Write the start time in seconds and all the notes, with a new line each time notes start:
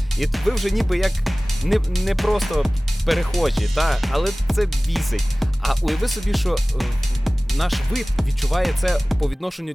0.00 D1
0.11 D1, open hi-hat
0.23 D1, closed hi-hat
0.34 kick, snare, closed hi-hat
0.46 D1, closed hi-hat
0.57 open hi-hat
0.69 D1, closed hi-hat
0.80 kick, closed hi-hat
0.92 D1, closed hi-hat
1.03 D1, open hi-hat
1.15 D1, closed hi-hat
1.26 kick, snare, closed hi-hat
1.38 D1, closed hi-hat
1.49 D1, open hi-hat
1.61 D1, closed hi-hat
1.73 kick, closed hi-hat
1.84 D1, closed hi-hat
1.96 D1, open hi-hat
2.07 D1, closed hi-hat
2.19 kick, snare, closed hi-hat
2.30 D1, closed hi-hat
2.42 snare, open hi-hat
2.53 D1, closed hi-hat
2.65 kick, closed hi-hat
2.77 D1, closed hi-hat
2.88 D1, open hi-hat
3.00 D1, closed hi-hat
3.11 kick, snare, closed hi-hat
3.23 D1, closed hi-hat
3.34 D1, open hi-hat
3.46 D1, closed hi-hat
3.57 kick, closed hi-hat, crash
3.69 E1, closed hi-hat
3.80 E1, open hi-hat
3.92 E1, closed hi-hat
4.03 kick, snare, closed hi-hat
4.15 E1, closed hi-hat
4.26 open hi-hat
4.38 E1, closed hi-hat
4.50 kick, closed hi-hat
4.61 E1, closed hi-hat
4.73 E1, open hi-hat
4.84 E1, closed hi-hat
4.96 kick, snare, closed hi-hat
5.07 E1, closed hi-hat
5.19 E1, open hi-hat
5.30 E1, closed hi-hat
5.42 kick, closed hi-hat
5.54 E1, closed hi-hat
5.65 E1, open hi-hat
5.77 E1, closed hi-hat
5.88 kick, snare, closed hi-hat
6.00 E1, closed hi-hat
6.11 open hi-hat
6.23 E1, closed hi-hat
6.34 kick, closed hi-hat
6.46 E1, closed hi-hat
6.57 E1, open hi-hat
6.69 E1, closed hi-hat
6.80 kick, snare, closed hi-hat
6.92 E1, closed hi-hat
7.03 E1, open hi-hat
7.15 E1, closed hi-hat
7.26 kick, closed hi-hat
7.38 E1, closed hi-hat
7.49 E1, open hi-hat
7.61 E1, closed hi-hat
7.73 kick, snare, closed hi-hat
7.84 E1, closed hi-hat
7.96 open hi-hat
8.07 E1, closed hi-hat
8.19 kick, closed hi-hat
8.30 E1, closed hi-hat
8.42 E1, open hi-hat
8.53 E1, closed hi-hat
8.65 kick, snare, closed hi-hat
8.77 E1, closed hi-hat
8.88 E1, open hi-hat
9.00 E1, closed hi-hat
9.11 kick, closed hi-hat
9.23 E1, closed hi-hat